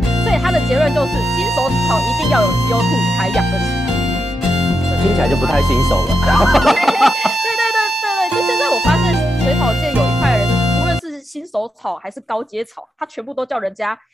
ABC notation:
X:1
M:4/4
L:1/16
Q:1/4=109
K:Fmix
V:1 name="Fiddle"
f3 f3 a2 b4 b4 | c'4 b4 g4 f3 z | f3 f3 a2 c'4 c'4 | a12 a4 |
b2 g2 f4 f8 |]
V:2 name="Oud"
z16 | z16 | z16 | z12 F4 |
F2 E2 C4 C8 |]
V:3 name="Steel-string acoustic guitar"
C16 | z16 | z16 | z16 |
z16 |]
V:4 name="Twelve-string acoustic guitar"
[B,,F,B,CF]2 [B,CF]2 [B,,F,B,CF]2 [B,CF]2 [F,B,CF]2 [B,CF]2 [B,,F,B,CF]2 [B,CF]2 | [B,,F,B,CF]2 [B,CF]2 [B,,F,B,CF]2 [B,CF]2 [F,B,CF]2 [B,CF]2 [B,,F,B,CF]2 [B,CF]2 | [F,,C,F,A,CF]2 [F,A,CF]2 [F,,C,F,A,CF]2 [F,A,CF]2 [F,A,CF]2 [F,A,CF]2 [F,,C,F,A,CF]2 [F,A,CF]2 | z16 |
[B,,F,B,CF]2 [B,CF]2 [B,,F,B,CF]2 [B,CF]2 [F,B,CF]2 [B,CF]2 [B,,F,B,CF]2 [B,CF]2 |]
V:5 name="Upright bass" clef=bass
B,,,2 B,,,6 B,,,4 B,,,4 | B,,,2 B,,,6 B,,,4 G,,,4 | F,,,2 F,,,6 F,,,4 F,,,4 | z16 |
B,,,8 B,,,2 B,,,6 |]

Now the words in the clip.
所以他的结论就是，新手草一定要有 CO2 才养得起来。对，听起来就不太新手了。对 对对对对，就现在我发现水草界有一派人，不论是新手草还是高阶草，他全部都叫人家。